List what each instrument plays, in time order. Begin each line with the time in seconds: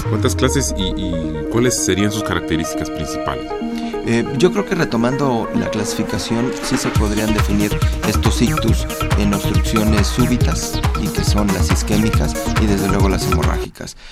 0.05 ambient pad D#4, synth drone D#4 A#4, analog synth lead A#4, sub drop
0.16 analog synth lead D#4
0.26 analog synth lead D#4, closed hi-hat
0.37 analog synth lead D#4, ambient pad A#4 F5, closed hi-hat
0.48 analog synth lead A#4, closed hi-hat
0.59 analog synth lead D#4, closed hi-hat
0.69 analog synth lead D#4, closed hi-hat
0.80 analog synth lead A#4, closed hi-hat
0.91 analog synth lead D#4, closed hi-hat
1.02 analog synth lead D#4, closed hi-hat
1.13 analog synth lead C#5, closed hi-hat
1.23 analog synth lead D#4, closed hi-hat
1.34 analog synth lead A#4, closed hi-hat
1.45 analog synth lead D#4, closed hi-hat
1.56 analog synth lead D#4, closed hi-hat
1.67 analog synth lead C#5, closed hi-hat
1.77 analog synth lead D#4, closed hi-hat
1.88 analog synth lead D#4, closed hi-hat
1.99 analog synth lead D#5, closed hi-hat
2.10 analog synth lead D#4, closed hi-hat
2.21 analog synth lead D#5, closed hi-hat
2.31 analog synth lead D#4, closed hi-hat
2.42 analog synth lead D#4, closed hi-hat
2.53 analog synth lead D#4, closed hi-hat
2.64 analog synth lead D#5, closed hi-hat
2.75 analog synth lead D#4, closed hi-hat
2.85 analog synth lead D#5, closed hi-hat
2.96 closed hi-hat
3.07 closed hi-hat
3.18 closed hi-hat
3.29 closed hi-hat
3.39 closed hi-hat
3.50 analog synth lead G#4, closed hi-hat, riser
3.61 analog synth lead A#3, closed hi-hat
3.72 analog synth lead A#3, closed hi-hat
3.82 analog synth lead A#3, closed hi-hat
3.93 analog synth lead G#4, closed hi-hat
4.04 analog synth lead A#3, closed hi-hat
4.15 analog synth lead A#3, closed hi-hat
4.26 analog synth lead G#4, closed hi-hat
4.36 analog synth lead A#3, closed hi-hat
4.47 analog synth lead A#3, closed hi-hat
4.58 analog synth lead B4, closed hi-hat
4.69 analog synth lead A#3, closed hi-hat
4.80 analog synth lead G#4, closed hi-hat
4.90 analog synth lead A#3, closed hi-hat
5.01 analog synth lead A#3, closed hi-hat
5.12 analog synth lead A#4, closed hi-hat
5.23 analog synth lead A#3, closed hi-hat
5.33 analog synth lead A#3, closed hi-hat
5.44 analog synth lead C#5, closed hi-hat
5.55 analog synth lead A#3, wobble bass A#3, closed hi-hat
5.66 analog synth lead C#5, closed hi-hat
5.77 wobble bass G#3, analog synth lead A#3, closed hi-hat
5.88 wobble bass G#3, analog synth lead A#3, closed hi-hat
5.98 analog synth lead A#3, closed hi-hat
6.09 analog synth lead B4, closed hi-hat
6.20 analog synth lead A#3, closed hi-hat
6.31 analog synth lead A#4, closed hi-hat
6.41 closed hi-hat
6.63 snare
6.74 snare
6.85 snare
6.95 acid bass D#3, synth drone D#4 A#4, analog synth lead A#4, kick, closed hi-hat, crash, high woodblock
7.06 analog synth bass D#1, analog synth lead D#4, closed hi-hat
7.17 acid bass A#3, analog synth lead D#4, open hi-hat
7.28 analog synth bass D#1, analog synth lead D#4, acid bass D#4, closed hi-hat
7.39 analog synth lead A#4, kick, clap, closed hi-hat, high woodblock
7.49 analog synth bass D#1, acid bass D#3, analog synth lead D#4, closed hi-hat
7.60 acid bass D#3, analog synth lead D#4, open hi-hat
7.71 analog synth bass D#1, acid bass D#3, analog synth lead A#4, closed hi-hat
7.82 acid bass D#4, analog synth lead D#4, kick, closed hi-hat, high woodblock
7.92 analog synth bass D#1, analog synth lead D#4, closed hi-hat
8.03 acid bass F3, analog synth lead C#5, clap, open hi-hat
8.14 analog synth bass D#2, analog synth lead D#4, closed hi-hat, high woodblock
8.25 analog synth lead A#4, kick, clap, closed hi-hat
8.36 analog synth lead D#4, closed hi-hat
8.46 analog synth bass D#1, acid bass D#3, analog synth lead D#4, open hi-hat
8.57 analog synth bass D#1, analog synth lead C#5, closed hi-hat, high woodblock
8.68 acid bass D#3, analog synth lead D#4, kick, closed hi-hat
8.79 analog synth bass D#1, analog synth lead D#4, closed hi-hat
8.90 acid bass A#3, analog synth lead D#5, open hi-hat
9.00 analog synth bass D#1, wobble bass A#3, analog synth lead D#4, acid bass D#4, closed hi-hat, high woodblock
9.11 analog synth lead D#5, kick, clap, closed hi-hat
9.22 analog synth bass D#1, acid bass D#3, analog synth lead D#4, closed hi-hat
9.33 acid bass D#3, analog synth lead D#4, open hi-hat, high woodblock
9.44 analog synth bass D#1, acid bass D#3, analog synth lead D#4, closed hi-hat
9.54 acid bass D#4, analog synth lead D#5, kick, closed hi-hat
9.65 analog synth bass D#1, analog synth lead D#4, closed hi-hat
9.76 acid bass F3, wobble bass F#3, analog synth lead D#5, open hi-hat, high woodblock
9.87 analog synth bass D#2, closed hi-hat
9.98 kick, clap, closed hi-hat
10.08 closed hi-hat
10.19 analog synth bass D#1, acid bass D#3, open hi-hat, high woodblock
10.30 analog synth bass D#1, closed hi-hat
10.41 acid bass D#3, analog synth lead G#4, synth drone F5, kick, closed hi-hat
10.52 analog synth bass D#1, analog synth lead A#3, closed hi-hat, high woodblock
10.62 analog synth lead A#3, acid bass A#3, open hi-hat
10.73 analog synth bass D#1, analog synth lead A#3, acid bass D#4, closed hi-hat
10.84 analog synth lead G#4, kick, clap, closed hi-hat
10.95 analog synth bass D#1, acid bass D#3, analog synth lead A#3, closed hi-hat, high woodblock
11.05 acid bass D#3, analog synth lead A#3, open hi-hat
11.16 analog synth bass D#1, acid bass D#3, analog synth lead G#4, closed hi-hat
11.27 analog synth lead A#3, acid bass D#4, kick, closed hi-hat
11.38 analog synth bass D#1, analog synth lead A#3, closed hi-hat, high woodblock
11.49 acid bass F3, analog synth lead B4, clap, open hi-hat
11.59 analog synth bass D#2, analog synth lead A#3, closed hi-hat
11.70 analog synth lead G#4, kick, clap, closed hi-hat, high woodblock
11.81 analog synth lead A#3, closed hi-hat
11.92 analog synth bass D#1, acid bass D#3, analog synth lead A#3, open hi-hat
12.03 analog synth bass D#1, analog synth lead A#4, closed hi-hat
12.13 acid bass D#3, analog synth lead A#3, kick, closed hi-hat, high woodblock
12.24 analog synth bass D#1, analog synth lead A#3, closed hi-hat
12.35 acid bass A#3, analog synth lead C#5, open hi-hat
12.46 analog synth bass D#1, wobble bass A#3, analog synth lead A#3, acid bass D#4, closed hi-hat
12.57 analog synth lead A#4, kick, clap, closed hi-hat, high woodblock
12.67 analog synth bass D#1, acid bass D#3, wobble bass G#3, analog synth lead A#3, closed hi-hat
12.78 acid bass D#3, wobble bass G#3, analog synth lead A#3, open hi-hat
12.89 analog synth bass D#1, acid bass D#3, analog synth lead A#3, high woodblock
13.00 acid bass D#4, analog synth lead A#4, kick, closed hi-hat
13.10 analog synth bass D#1, analog synth lead A#3, closed hi-hat
13.21 acid bass C#3, analog synth lead F#4, open hi-hat
13.32 analog synth bass D#2, acid bass D#3, closed hi-hat, high woodblock
13.43 acid bass D#3, kick, clap, closed hi-hat
13.54 closed hi-hat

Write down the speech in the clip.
¿Cuántas clases y, cuáles serían sus características principales? Eh, yo creo que retomando la clasificación, sí se podrían definir estos ictus en obstrucciones súbitas y que son las isquémicas y desde luego las hemorrágicas.